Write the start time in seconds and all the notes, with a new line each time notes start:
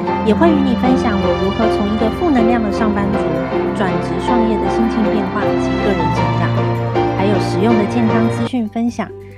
Already playing: F3 G3
0.00 F4 C5
0.07 F1 F2 F3 F4 G4 C5 A5
0.45 C3 F3 F4 G4 C5 D5
0.83 F1 F2 F3 C4 F4 G4 C5 G5
1.23 F3 G3 F4 G4 C5
1.61 F1 F2 F3 F4 G4 C5 F5
1.98 C3 F3 F4 G4 C5
2.37 F1 F2 F3 C4 F4 G4 C5
2.75 F3 G3 F4 G4 A#4 C5
2.97 C3
3.02 F3
3.06 F4
3.11 F3 F4 G4 C5 E5
3.15 C2 C3
3.50 G2 F3 F4 G4 A4 C5
3.88 C2 C3 F3 C4 F4 G4 C5
4.27 F3 F4 G4 C5 A5
4.65 C2 C3 F3 F4 G4 C5 G5
5.03 G2 F3 F4 G4 C5
5.40 C2 C3 F3 C4 F4 G4 C5 E5
5.79 F3 F4 G4 C5
5.99 A#2 A5
6.04 F3
6.09 F4
6.13 A#4 D5
6.17 A#1 A#2 F3 F4 D5 A#5
6.56 F2 F3 F4 A#4 D5
6.94 A#1 A#2 F3 D4 F4 A#4 C5 D5 G5
7.32 F3 F4 A#4 D5
7.70 A#1 A#2 F3 F4 A#4 D5 F5
8.09 F2 F3 F4 A#4 D5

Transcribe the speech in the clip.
也会与你分享我如何从一个负能量的上班族转职创业的心境变化及个人成长，还有实用的健康资讯分享。